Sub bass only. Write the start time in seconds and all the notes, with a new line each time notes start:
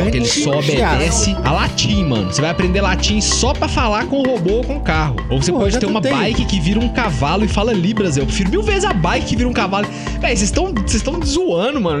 0.07 C2
0.76 C2
1.93 C2
2.62 C2
3.46 E2
3.55 E2
3.70 G1
3.79 A1
4.48 A1
5.64 A1
6.35 A1
7.27 C2
7.51 A1
8.21 A1
9.37 A1
10.07 A1
10.76 C2
10.91 C2
11.00 G1
11.23 B1